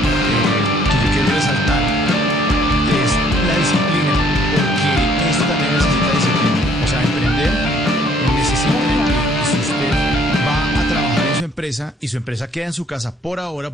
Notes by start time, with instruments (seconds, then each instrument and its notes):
Already playing: distorted electric guitar D4
0.04 distorted electric guitar G2 D3 G3, lead electric guitar C5, kick, crash
0.22 distorted electric guitar G2 D3 G3, ride
0.44 distorted electric guitar G2 D3 G3, lead electric guitar D5, snare, ride
0.64 distorted electric guitar G2 D3 G3, ride
0.82 distorted electric guitar G2 D3 G3, kick, ride
0.89 lead electric guitar A5
1.04 distorted electric guitar G2 D3 G3, kick, ride
1.25 distorted electric guitar G2 D3 G3, snare, ride
1.30 lead electric guitar G5
1.46 distorted electric guitar G2 D3 G3, ride
1.66 distorted electric guitar D3 A3 D4, kick, ride
1.71 lead electric guitar F5
1.87 distorted electric guitar D3 A3 D4, ride
2.07 distorted electric guitar D3 A3 D4, snare, ride
2.13 lead electric guitar D5
2.27 distorted electric guitar D3 A3 D4, ride
2.48 distorted electric guitar D3 A3 D4, lead electric guitar D5, kick, ride
2.69 distorted electric guitar D3 A3 D4, kick, ride
2.89 distorted electric guitar D3 A3 D4, snare, ride
2.95 lead electric guitar D5
3.10 distorted electric guitar D3 A3 D4, kick, ride
3.31 distorted electric guitar G2 D3 G3, kick, ride
3.35 lead electric guitar C5
3.50 distorted electric guitar G2 D3 G3, ride
3.73 distorted electric guitar G2 D3 G3, lead electric guitar D5, snare, ride
3.93 distorted electric guitar G2 D3 G3, ride
4.15 distorted electric guitar G2 D3 G3, kick, ride
4.19 lead electric guitar A5
4.35 distorted electric guitar G2 D3 G3, kick, ride
4.55 distorted electric guitar G2 D3 G3, lead electric guitar G5, snare, ride
4.76 distorted electric guitar G2 D3 G3, ride
4.80 lead electric guitar G5
4.97 distorted electric guitar D3 A3 D4, lead electric guitar F5, kick, ride
5.19 distorted electric guitar D3 A3 D4, ride
5.40 distorted electric guitar D3 A3 D4, lead electric guitar F5, snare, ride
5.60 distorted electric guitar D3 A3 D4, ride
5.79 distorted electric guitar D3 A3 D4, lead electric guitar D5, kick, snare
5.91 snare
5.98 distorted electric guitar D3 A3 D4, snare
6.13 snare
6.21 distorted electric guitar D3 A3 D4, lead electric guitar D5, snare
6.34 snare
6.41 distorted electric guitar D3 A3 D4, snare
6.54 snare
6.62 distorted electric guitar D3 A3, kick, open hi-hat
6.66 distorted electric guitar D4
6.83 distorted electric guitar D4, kick
6.88 distorted electric guitar A3
7.03 distorted electric guitar D3 A3, snare, open hi-hat
7.07 distorted electric guitar D4
7.24 lead electric guitar G5, kick
7.44 distorted electric guitar D3 A3 D4, kick, open hi-hat
7.65 distorted electric guitar D4, lead electric guitar F5
7.70 distorted electric guitar A3
7.86 distorted electric guitar D3 A3, lead electric guitar D5, snare, open hi-hat
7.90 distorted electric guitar D4
8.05 distorted electric guitar A3 D4, lead electric guitar C5
8.26 distorted electric guitar D3 A3 D4, lead electric guitar A4, kick, open hi-hat
8.47 distorted electric guitar A3 D4, lead electric guitar G4, kick
8.67 distorted electric guitar D3 A3, lead electric guitar D4, snare, open hi-hat
8.72 distorted electric guitar D4
8.89 kick
9.08 distorted electric guitar D3 A3 D4, kick, open hi-hat
9.29 distorted electric guitar A3 D4
9.49 distorted electric guitar D3 A3 D4, open hi-hat
9.53 snare
9.68 distorted electric guitar A3 D4, lead electric guitar F5
9.90 distorted electric guitar D3 A3 D4, lead electric guitar G5, kick, open hi-hat
10.10 distorted electric guitar A3 D4, lead electric guitar F5, kick
10.30 distorted electric guitar D3 A3, lead electric guitar G5, open hi-hat
10.34 distorted electric guitar D4, snare
10.55 kick
10.72 distorted electric guitar D3 A3 D4, kick
10.76 open hi-hat
10.94 distorted electric guitar A3 D4, lead electric guitar F5
11.14 distorted electric guitar D3 A3, lead electric guitar D5, snare, open hi-hat
11.19 distorted electric guitar D4
11.35 distorted electric guitar D4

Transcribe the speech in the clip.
eh, que yo quiero resaltar, es la disciplina, porque esto también necesita disciplina. O sea, emprender eh, necesita de que si usted va a trabajar en su empresa y su empresa queda en su casa por ahora,